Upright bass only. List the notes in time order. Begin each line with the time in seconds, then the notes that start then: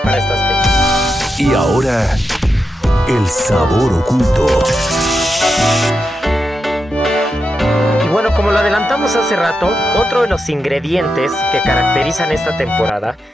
0.04 G1
1.43 B1
2.13 E2
3.51 B1
4.20 E2
5.57 A1
6.26 D2
7.60 A1
8.28 D2
9.63 F#2
9.97 E2
10.31 E2
11.65 B1
12.32 E2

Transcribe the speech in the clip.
para estas fechas. Y ahora, el sabor oculto. Bueno, como lo adelantamos hace rato, otro de los ingredientes que caracterizan esta temporada,